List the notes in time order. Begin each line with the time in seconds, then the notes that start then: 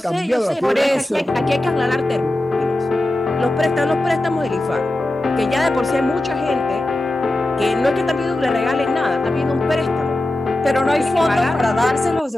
1.28 F1 F2 A3 F4 G4
1.66 A3 F4 G4
1.91 A3 F4 G4
2.51 A3 F4 G4
2.91 A3 F4 A4
3.26 F1 F2 A3 F4 G4
3.65 A3 F4 G4
3.90 A3 F4 G4
4.50 E4 A4
4.75 G4 C5
5.00 D4 G4
5.24 C2 C3 C4 F4 G4
5.63 C4 F4 A#4
5.88 C4 F4 G4
6.48 C4 F4 G4
6.88 C4 F4 G4
7.23 C2 C3 C4 F4 A4
7.62 C4 F4 G4
7.87 C4 F4 G4
8.48 C4 F4 A4 F5
8.73 G5
8.87 C4 F4 G4
9.23 F1 F2 A3 F4 G4
9.61 A3 F4 A4
9.86 A3 F4 G4
10.46 A3 F4 G4
10.85 A3 F4 G4
11.20 F1 F2 A3 F4 G4
11.59 A3 F4 A4
11.83 A3 F4 G4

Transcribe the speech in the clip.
cambiado por eso, aquí, hay que aclarar términos. Los préstamos, los préstamos del IFARU, que ya de por sí hay mucha gente que no es que están pidiendo que le regalen nada, está pidiendo un préstamo. Pero no hay fondos para dárselos.